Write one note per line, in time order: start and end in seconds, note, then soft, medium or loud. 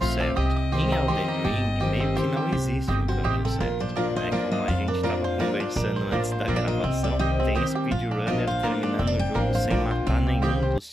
0.00 0.31 A#1 medium
0.00 0.35 F3 medium
0.00 0.35 A3 medium
0.00 0.92 C4 medium
0.00 0.36 C4 medium
0.00 0.37 F4 medium
0.00 0.36 F4 loud
0.00 1.25 C5 medium
0.00 0.33 F5 loud
0.00 0.20 C6 medium
0.20 0.36 A4 medium
0.20 0.36 D6 loud
0.36 1.09 C2 medium
0.36 1.06 C3 medium
0.36 0.72 G4 medium
0.36 2.18 D#5 loud
0.36 0.56 D#6 loud
0.56 0.72 D6 loud
0.72 1.07 D#3 medium
0.72 1.07 G3 medium
0.72 1.08 C4 loud
0.72 1.08 G4 medium
0.72 0.92 C6 medium
0.92 2.00 C4 medium
0.92 1.08 A#5 loud
1.08 1.43 D#3 medium
1.08 1.43 G3 loud
1.08 1.44 C4 medium
1.08 1.27 G4 medium
1.08 1.44 G4 medium
1.08 1.28 C6 loud
1.28 1.43 G4 medium
1.28 1.44 A#5 loud
1.45 2.17 G1 medium
1.45 2.13 G2 medium
1.45 1.79 G4 medium
1.45 1.97 A5 medium
1.80 2.14 D#3 medium
1.80 2.15 G3 medium
1.80 2.16 C4 loud
1.80 2.15 G4 medium
1.80 2.16 G4 loud
2.00 2.49 C4 medium
2.15 2.50 D#3 medium
2.15 2.51 G3 medium
2.15 2.51 C4 medium
2.15 2.35 G4 medium
2.15 2.52 G4 loud
2.15 2.52 C5 medium
2.37 2.51 G4 medium
2.52 2.77 C2 loud
2.52 3.21 C3 medium
2.52 2.87 G4 medium
2.87 3.19 G1 medium
2.87 3.23 D3 medium
2.87 2.98 C4 medium
2.87 2.98 G4 loud
2.87 3.24 G4 medium
2.87 2.98 D#5 loud
2.87 2.99 G5 loud
3.08 3.25 F#4 medium
3.08 3.57 C5 medium
3.23 3.55 A1 medium
3.23 3.59 C3 medium
3.23 3.34 C4 medium
3.23 3.34 G4 medium
3.23 3.44 G4 medium
3.23 3.61 G4 medium
3.23 3.34 D#5 loud
3.23 3.35 G5 loud
3.45 3.61 C4 medium
3.45 3.60 A4 medium
3.60 4.33 A#1 medium
3.60 4.29 A#2 medium
3.60 4.68 F4 medium
3.60 3.80 A#4 medium
3.80 4.52 D4 medium
3.80 3.96 C5 medium
3.95 4.30 F3 medium
3.95 4.06 A#3 loud
3.95 4.31 A#3 medium
3.95 4.31 D4 medium
3.95 4.06 F4 loud
3.95 4.31 F4 medium
3.95 4.32 A#4 medium
3.95 4.06 D5 medium
3.95 4.16 D5 medium
3.95 4.06 A#5 loud
4.16 4.65 C5 medium
4.16 4.32 D#5 loud
4.31 4.66 F3 medium
4.31 4.42 A#3 loud
4.31 4.67 A#3 medium
4.31 4.67 D4 loud
4.31 4.42 F4 medium
4.31 4.68 F4 loud
4.31 5.04 A#4 medium
4.31 4.51 D5 medium
4.31 4.42 D5 loud
4.31 4.42 A#5 loud
4.52 4.87 D4 medium
4.52 4.68 D#5 medium
4.68 5.37 F2 medium
4.68 5.41 F2 medium
4.68 5.20 F4 medium
4.68 4.87 F5 medium
4.88 5.37 D4 medium
4.88 5.03 A#4 medium
5.03 5.38 F3 medium
5.03 5.14 A#3 medium
5.03 5.38 A#3 medium
5.03 5.39 D4 loud
5.03 5.14 F4 loud
5.03 5.39 F4 medium
5.03 5.39 A#4 medium
5.03 5.23 D5 medium
5.03 5.14 D5 loud
5.03 5.14 A#5 loud
5.24 5.73 C5 medium
5.24 5.39 F5 medium
5.39 5.59 F3 medium
5.39 5.50 A#3 loud
5.39 5.59 A#3 medium
5.39 5.60 D4 loud
5.39 5.50 F4 medium
5.39 5.58 F4 loud
5.39 5.92 A#4 medium
5.39 5.59 D5 medium
5.39 5.50 D5 loud
5.39 5.50 A#5 loud
5.59 5.75 D4 medium
5.59 5.76 D4 medium
5.59 5.75 F4 medium
5.59 5.76 C5 medium
5.76 6.00 A#1 loud
5.76 6.45 A#2 medium
5.76 6.11 D4 medium
5.76 6.44 A#4 medium
5.96 6.31 C5 medium
6.11 6.42 A1 medium
6.11 6.46 F3 medium
6.11 6.21 A#3 loud
6.11 6.46 A#3 medium
6.11 6.48 D4 medium
6.11 6.47 D4 medium
6.11 6.22 F4 loud
6.11 6.47 F4 medium
6.11 6.22 D5 loud
6.11 6.22 A#5 loud
6.32 6.80 C5 medium
6.47 6.78 A#1 medium
6.47 6.82 F3 medium
6.47 6.58 A#3 medium
6.47 6.82 A#3 medium
6.47 6.56 C4 medium
6.47 6.82 D4 medium
6.47 6.58 F4 loud
6.47 6.83 F4 medium
6.47 6.58 D5 loud
6.47 6.58 A#5 loud
6.56 6.83 D4 medium
6.67 6.84 A#4 medium
6.67 7.01 D#5 loud
6.84 7.56 C2 medium
6.84 7.52 C3 medium
6.84 7.36 C4 medium
7.03 7.18 G4 medium
7.03 7.19 D5 loud
7.19 7.38 D#3 medium
7.19 7.39 G3 medium
7.19 7.29 C4 loud
7.19 7.39 C4 medium
7.19 7.54 G4 medium
7.19 7.30 G4 medium
7.19 7.38 G4 medium
7.19 7.53 D#5 loud
7.19 7.30 D#5 loud
7.19 7.30 G5 loud
7.39 7.88 C4 medium
7.39 7.55 C4 medium
7.39 7.55 G4 medium
7.55 7.89 D#3 loud
7.55 7.90 G3 medium
7.55 7.65 C4 loud
7.55 7.90 C4 loud
7.55 7.74 G4 medium
7.55 7.65 G4 medium
7.55 7.91 G4 loud
7.55 8.08 C5 medium
7.55 7.66 D#5 loud
7.55 7.66 G5 loud
7.75 7.91 G4 medium
7.91 8.64 A#1 medium
7.91 8.60 A#2 medium
7.91 8.43 F4 medium
7.91 8.25 F5 medium
8.11 8.60 D4 medium
8.27 8.61 F3 medium
8.27 8.37 A#3 medium
8.27 8.62 A#3 medium
8.27 8.62 D4 medium
8.27 8.37 F4 loud
8.27 8.63 F4 loud
8.27 8.62 A#4 medium
8.27 8.37 D5 medium
8.27 8.47 D#5 medium
8.27 8.37 A#5 loud
8.47 8.96 C5 medium
8.47 8.81 F5 medium
8.63 8.97 F3 medium
8.63 8.73 A#3 medium
8.63 8.98 A#3 medium
8.63 8.98 D4 loud
8.63 8.73 F4 medium
8.63 8.98 F4 loud
8.63 9.15 A#4 medium
8.63 8.73 D5 loud
8.63 8.74 A#5 loud
8.83 8.99 D4 medium
8.83 9.31 D5 medium
8.99 9.23 F1 medium
8.99 9.68 F2 medium
8.99 9.07 C4 medium
9.07 9.35 D4 medium
9.19 9.53 G5 loud
9.34 9.65 A1 medium
9.34 9.69 F3 medium
9.34 9.44 A#3 medium
9.34 9.69 A#3 medium
9.34 9.70 D4 loud
9.34 9.45 F4 loud
9.34 9.70 F4 medium
9.34 9.87 A#4 medium
9.34 9.45 D5 loud
9.34 9.45 A#5 loud
9.55 9.90 C5 medium
9.55 9.70 F5 medium
9.70 10.01 A#1 loud
9.70 10.05 F3 medium
9.70 9.80 A#3 loud
9.70 10.05 A#3 medium
9.70 10.06 D4 medium
9.70 9.81 F4 loud
9.70 10.06 F4 loud
9.70 9.81 D5 loud
9.70 10.04 G5 medium
9.70 9.81 A#5 loud
9.91 10.07 C5 medium
10.07 10.78 C2 loud
10.07 10.75 C3 loud
10.07 10.59 C4 medium
10.07 10.59 F5 medium
10.27 10.41 G4 medium
10.42 10.77 D#3 medium
10.42 10.77 G3 medium
10.42 10.52 C4 loud
10.42 10.77 C4 medium
10.42 10.52 G4 loud
10.42 10.78 G4 medium
10.42 10.78 G4 loud
10.42 10.53 D#5 medium
10.42 10.53 G5 loud
10.63 10.78 C5 medium